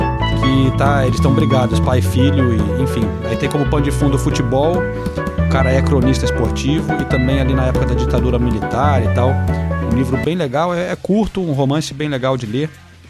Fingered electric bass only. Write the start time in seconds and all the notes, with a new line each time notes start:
0.00 B1
0.20 A1
0.53 A1
0.74 A1
1.18 E2
1.28 A2
1.71 E2
1.92 F#2
2.13 F#2
2.57 E2
3.66 B1
3.88 B1
4.31 A1
5.38 E2
5.59 E2
6.01 D2
7.10 D2
7.32 D2
7.76 C#2
8.83 F#2
9.05 F#2
9.48 E2